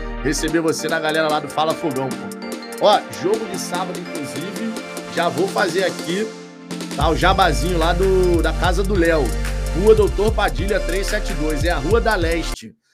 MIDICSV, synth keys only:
0, 0, Header, 1, 2, 480
1, 0, Start_track
1, 0, Key_signature, -2, "minor"
1, 0, Tempo, 408163
1, 563, Time_signature, 4, 2, 24, 8
1, 14747, End_track
2, 0, Start_track
2, 0, Title_t, "Synth keys"
2, 0, Program_c, 0, 88
2, 0, Control_c, 0, 64, 127
2, 0, Note_on_c, 0, 55, 71
2, 0, Note_on_c, 0, 63, 67
2, 0, Note_on_c, 0, 65, 66
2, 283, Note_off_c, 0, 55, 0
2, 295, Note_off_c, 0, 63, 0
2, 300, Note_off_c, 0, 65, 0
2, 539, Note_on_c, 0, 55, 82
2, 551, Note_on_c, 0, 58, 72
2, 562, Note_on_c, 0, 62, 75
2, 574, Note_on_c, 0, 65, 73
2, 579, Control_c, 0, 64, 0
2, 586, Note_on_c, 0, 69, 89
2, 796, Control_c, 0, 64, 127
2, 2204, Note_off_c, 0, 55, 0
2, 2210, Note_off_c, 0, 58, 0
2, 2215, Note_off_c, 0, 62, 0
2, 2221, Note_off_c, 0, 65, 0
2, 2227, Note_off_c, 0, 69, 0
2, 2230, Note_on_c, 0, 55, 70
2, 2235, Note_on_c, 0, 58, 67
2, 2241, Note_on_c, 0, 62, 68
2, 2247, Note_on_c, 0, 65, 66
2, 2254, Note_on_c, 0, 69, 79
2, 2445, Note_off_c, 0, 55, 0
2, 2452, Note_off_c, 0, 58, 0
2, 2455, Note_off_c, 0, 62, 0
2, 2458, Note_off_c, 0, 65, 0
2, 2459, Note_on_c, 0, 55, 80
2, 2461, Note_off_c, 0, 69, 0
2, 2470, Note_on_c, 0, 58, 74
2, 2482, Note_on_c, 0, 62, 74
2, 2493, Note_on_c, 0, 65, 71
2, 2506, Note_on_c, 0, 69, 89
2, 4124, Note_off_c, 0, 55, 0
2, 4129, Note_off_c, 0, 58, 0
2, 4135, Note_off_c, 0, 62, 0
2, 4141, Note_off_c, 0, 65, 0
2, 4147, Note_off_c, 0, 69, 0
2, 4151, Note_on_c, 0, 53, 74
2, 4156, Note_on_c, 0, 57, 67
2, 4161, Note_on_c, 0, 60, 66
2, 4169, Note_on_c, 0, 62, 69
2, 4174, Note_on_c, 0, 69, 80
2, 4179, Control_c, 0, 64, 0
2, 4365, Note_off_c, 0, 53, 0
2, 4372, Note_off_c, 0, 57, 0
2, 4375, Note_off_c, 0, 60, 0
2, 4378, Note_off_c, 0, 62, 0
2, 4379, Note_on_c, 0, 53, 86
2, 4380, Control_c, 0, 64, 127
2, 4381, Note_off_c, 0, 69, 0
2, 4390, Note_on_c, 0, 57, 78
2, 4403, Note_on_c, 0, 60, 77
2, 4414, Note_on_c, 0, 62, 77
2, 4426, Note_on_c, 0, 69, 96
2, 6044, Note_off_c, 0, 53, 0
2, 6049, Note_off_c, 0, 57, 0
2, 6056, Note_off_c, 0, 60, 0
2, 6061, Note_off_c, 0, 62, 0
2, 6067, Note_off_c, 0, 69, 0
2, 6071, Note_on_c, 0, 53, 77
2, 6077, Note_on_c, 0, 57, 68
2, 6084, Note_on_c, 0, 60, 70
2, 6089, Note_on_c, 0, 62, 69
2, 6095, Note_on_c, 0, 69, 83
2, 6287, Note_off_c, 0, 53, 0
2, 6293, Note_off_c, 0, 57, 0
2, 6296, Note_off_c, 0, 60, 0
2, 6299, Note_off_c, 0, 62, 0
2, 6301, Note_on_c, 0, 53, 90
2, 6302, Note_off_c, 0, 69, 0
2, 6313, Note_on_c, 0, 57, 75
2, 6325, Note_on_c, 0, 60, 79
2, 6336, Note_on_c, 0, 62, 77
2, 6347, Note_on_c, 0, 69, 94
2, 7852, Note_off_c, 0, 53, 0
2, 7858, Note_off_c, 0, 57, 0
2, 7864, Note_off_c, 0, 60, 0
2, 7869, Note_off_c, 0, 62, 0
2, 7875, Note_off_c, 0, 69, 0
2, 7877, Note_on_c, 0, 53, 84
2, 7883, Note_on_c, 0, 57, 77
2, 7889, Note_on_c, 0, 60, 77
2, 7894, Note_on_c, 0, 62, 74
2, 7900, Note_on_c, 0, 69, 95
2, 8210, Note_off_c, 0, 53, 0
2, 8213, Note_off_c, 0, 57, 0
2, 8216, Note_off_c, 0, 60, 0
2, 8219, Note_off_c, 0, 62, 0
2, 8222, Note_off_c, 0, 69, 0
2, 8257, Control_c, 0, 64, 0
2, 14747, End_track
0, 0, End_of_file